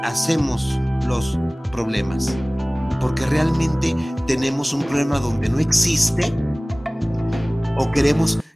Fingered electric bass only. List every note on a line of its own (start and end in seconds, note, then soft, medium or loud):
0.38 1.30 C2 medium
1.33 1.48 E2 medium
1.96 2.88 C2 medium
2.91 3.83 C2 medium
3.86 4.00 E2 medium
5.12 5.40 G1 medium
5.44 6.35 A1 medium
6.38 6.53 D2 medium
7.01 7.93 A1 medium
7.96 8.40 A1 medium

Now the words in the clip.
hacemos los problemas porque realmente tenemos un problema donde no existe o queremos